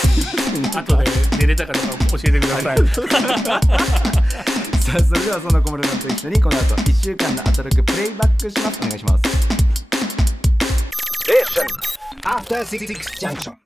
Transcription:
\new DrumStaff \with { instrumentName = "Drums" } \drummode { \time 4/4 \tempo 4 = 176 <cymc hh bd>8 hh8 <hh sn>16 sn16 hh16 sn16 hh8 <hh bd>8 <hh sn>16 bd16 hh16 sn16 | <hh bd>8 hh8 <hh sn>16 sn16 hh16 <bd sn>16 hh8 <hh bd>8 <hh sn>8 hh8 | <hh bd>8 hh8 <hh sn>16 sn16 hh16 sn16 hh8 <hh bd>8 <hh sn>16 bd16 hh16 sn16 | <hh bd>8 hh8 <hh sn>16 sn16 hh16 <bd sn>16 hh8 <hh bd>8 <hh sn>8 hh8 |
<hh bd>8 hh8 <hh sn>16 sn16 hh16 sn16 hh8 <hh bd>8 <hh sn>16 bd16 hh16 sn16 | <hh bd>8 hh8 <hh sn>16 sn16 hh16 <bd sn>16 hh8 <hh bd>8 <hh sn>8 hh8 | <hh bd>8 hh8 <hh sn>16 sn16 hh16 sn16 hh8 <hh bd>8 <hh sn>16 bd16 hh16 sn16 | <hh bd>8 hh8 <hh sn>16 sn16 hh16 <bd sn>16 hh8 <hh bd>8 <hh sn>16 bd16 hh8 | }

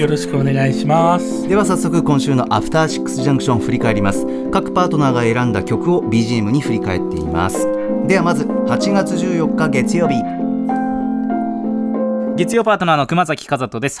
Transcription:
<<
  \new Staff \with { instrumentName = "Felt piano" } { \time 4/4 \key f \minor \tempo 4 = 96 a'4. c''2 r8 | r4 e''4 c''2 | b'2.~ b'8 r8 | c''4. c''8 ees''2 |
f''4 g''4 f''4 c''4 | }
  \new Staff \with { instrumentName = "Felt piano" } { \time 4/4 \key f \minor f,8 <a c' f'>8 <a c' f'>8 <a c' f'>8 c,8 <a c' f'>8 <a c' f'>8 <a c' f'>8 | c,8 <g c' e'>8 <g c' e'>8 <g c' e'>8 g,8 <g c' e'>8 <g c' e'>8 <g c' e'>8 | e,8 <fis b e'>8 <fis b e'>8 <fis b e'>8 b,8 <fis b e'>8 <fis b e'>8 <fis b e'>8 | aes,8 <aes bes c'>8 <aes bes c'>8 <aes bes c'>8 ees,8 <aes bes c'>8 <aes bes c'>8 <aes bes c'>8 |
f,8 <a c'>8 <a c'>8 <a c'>8 c,8 <a c'>8 <a c'>8 <a c'>8 | }
>>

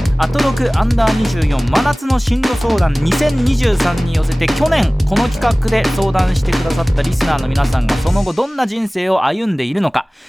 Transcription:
<<
  \new Staff \with { instrumentName = "Wobble bass" } { \clef bass \time 4/4 \key e \minor \tempo 4 = 176 e,,1 | e,,4. r2 d,8 | e,,1 | e,,4. g,,2~ g,,8 |
e,,1 | e,,4. e,,2 e,,8 | r1 | }
  \new DrumStaff \with { instrumentName = "Drums" } \drummode { \time 4/4 <hh bd>8 <hh sn>8 <hh hho sn>16 sn16 hh16 sn16 <hh bd>16 hh16 <hh bd>16 sn16 <hh sn>16 hh16 <hh hho sn>8 | <hh bd>16 sn16 <hh sn>16 bd16 <hh sn>16 sn16 hh8 <hh bd>8 <hh bd>16 hh16 <hh hho sn>16 <bd sn>16 hh16 sn16 | <hh bd>8 <hh sn>8 <hh hho sn>16 sn16 hh16 sn16 <hh bd>16 hh16 <hh bd>16 sn16 <hh sn>16 hh16 <hh sn>8 | <hh bd>16 sn16 <hh sn>8 <hh sn>16 sn16 hh8 <hh bd>8 <hh bd>16 hh16 <hh sn>16 <bd sn>16 hh16 <hh sn>16 |
<hh bd>8 <hh sn>8 <hh hho sn>16 sn16 hh8 <hh hho bd sn>16 sn16 <hh bd>16 sn16 <hh sn>16 hh16 <hh hho sn>16 sn16 | <hh bd>16 sn16 <hh sn>16 <hh bd>16 <hh sn>16 sn16 hh8 <hh bd>16 sn16 <hh bd>16 hh16 <hh sn>16 <bd sn>16 <cymc bd>8 | r4 r4 r4 r4 | }
>>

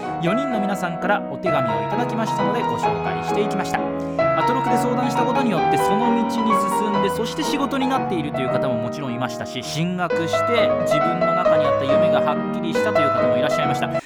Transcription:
<<
  \new Staff \with { instrumentName = "Grand piano" } { \time 3/4 \key cis \dorian \tempo 4 = 132 <fis' fis''>8 <e' e''>8 <fis' fis''>4. r8 | <e' e''>8 <ais' ais''>8 <gis' gis''>8. ais''16 <b' b''>8 <ais' ais''>8 | <gis' gis''>8 <fis' fis''>8 <gis' gis''>4. r8 | \key gis \minor <e' e''>8 <ais' ais''>8 <fis' fis''>8. gis''16 <ais' ais''>8 <gis' gis''>8 |
<g' g''>8 <b' b''>8 <ais' ais''>8. b''16 <cis'' cis'''>8 <ais' ais''>8 | <b' b''>4 <ais' ais''>8. gis''16 <fis' fis''>8. e''16 | <dis' dis''>2~ <dis' dis''>8 r8 | b'8 e''8 dis''16 cis''16 dis''16 e''16 fis''8 e''8 |
dis''16 b'16 cis''8 dis''4. r8 | b'8 e''8 dis''8. e''16 fis''8. e''16 | }
  \new Staff \with { instrumentName = "Grand piano" } { \clef bass \time 3/4 \key cis \dorian dis,4 <fis b dis'>4 <fis b dis'>4 | cis,4 <e gis b>4 <e gis b>4 | e,4 <e gis cis'>4 <e gis cis'>4 | \key gis \minor cis,4 <e ais cis'>4 <e ais cis'>4 |
dis,4 <g ais cis'>4 <g ais cis'>4 | e,4 <e gis b>4 <cis, e ais>4 | <dis g ais>4 ais,4 dis,4 | gis,4 <dis gis b>4 <dis gis b>4 |
gis,4 <dis g ais>4 <dis g ais>4 | gis,4 <dis gis b>4 <cis, e ais e'>4 | }
>>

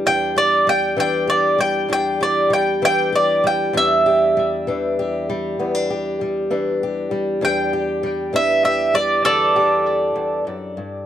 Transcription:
<<
  \new Staff \with { instrumentName = "Mandolin" } { \time 12/8 \key e \minor \tempo 4. = 65 g''8 d''8 g''8 g''8 d''8 g''8 g''8 d''8 g''8 g''8 d''8 g''8 | e''2. r2. | g''4. e''8 e''8 d''8 <a' d''>2 r4 | }
  \new Staff \with { instrumentName = "Steel-string acoustic guitar" } { \clef bass \time 12/8 \key e \minor << { <g d'>8 g'8 g8 d'8 g'8 g8 d'8 g'8 g8 d'8 g'8 g8 | d'8 g'8 g8 d'8 g'8 g8 b16 d'16 g'8 g8 d'8 g'8 g8 | d'8 g'8 g8 d'8 g'8 g8 d'8 g'2~ g'8 | } \\ { e,4. e4. e,4. e4. | e,4. e4. e,4. e4. | e,4. e4. e,4. e,8 fis,8 g,8 | } >> }
>>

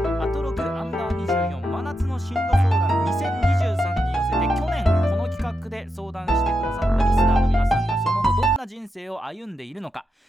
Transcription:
<<
  \new Staff \with { instrumentName = "Upright piano" } { \time 4/4 \key f \lydian \tempo 4 = 168 << { <e e' e''>8 <g g' a'>4 <e e' e''>4 <g g' a'>4 <f f' f''>8 | r2 r8 f''8 g''8 a''8 | ais''8 gis''8 fis''8 f''8 e''8 f''8 fis''8 gis''8 | a''8 g''8 f''8 e''8 d''4. r8 |
r4. a''8 gis''8 b'8 e''8 gis''8 | a''8 g''8 f''8 g''8 a''8 c'''8 b''8 a''8 | } \\ { r1 | r8 <a e' g'>2.~ <a e' g'>8 | <gis ais e'>4. r2 r8 | <a d' f'>8 r4 <a d' f'>8 r2 |
r4. <gis b e'>2~ <gis b e'>8 | <a c' f'>8 r2. r8 | } >> }
  \new Staff \with { instrumentName = "Upright bass" } { \clef bass \time 4/4 \key f \lydian a,,4. e,4. f,4~ | f,4. f,4. fis,4~ | fis,4. fis,4. b,,4~ | b,,4. f,4. e,4~ |
e,4. b,,4 gis,,8 f,,4~ | f,,4. a,,4. fis,,4 | }
>>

